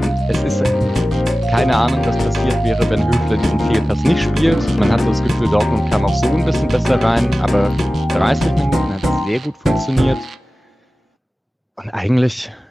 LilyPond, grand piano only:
\new Staff \with { instrumentName = "Grand piano" } { \time 4/4 \key aes \major \tempo 4 = 193 << { r1 | r2 r8 g''8 f''8 ees''8 | r1 | r2. d''4 |
r1 | r1 | r1 | <bes c' ees'>8 r8 <bes c' ees'>8 r4. <a cis' e'>8 r8 |
r1 | } \\ { r4 <bes c' ees' g'>4 r16 <bes c' ees' g'>16 r16 <bes c' ees' g'>8 r16 <bes c' ees' g'>8 | r4 <c' des' f' aes'>4 r16 <bes des' f' g'>16 r16 <bes des' f' g'>8 r16 <bes des' f' g'>8 | r4 <bes c' ees' f'>4 r16 <bes c' ees' f'>16 r16 <bes c' ees' f'>8 r16 <bes c' ees' f'>8 | r4 <aes c' d' f'>4 r16 <a b d' f'>16 r16 <a b d' f'>8 r16 <a b d' f'>8 |
<bes c' ees' g'>8. r16 <bes c' ees' g'>8. r16 <c' des' f' g'>8. r16 <c' des' f' g'>8. r16 | <bes c' ees' g'>8. r16 <bes c' ees' g'>8. r16 <b cis' fis' g'>8. r16 <b cis' fis' g'>8. r16 | <bes c' ees' g'>8. r16 <bes c' ees' g'>8. r16 <c' des' f' g'>8. r16 <c' des' f' g'>8. r16 | r1 |
<bes c' ees' f'>8 r2. r8 | } >> }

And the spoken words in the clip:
Und es ist keine Ahnung, was passiert wäre, wenn Höfler diesen Fehlpass nicht spielt. Man hatte das Gefühl, Dortmund kam auch so ein bisschen besser rein, aber 30 Minuten hat sehr gut funktioniert. Und eigentlich,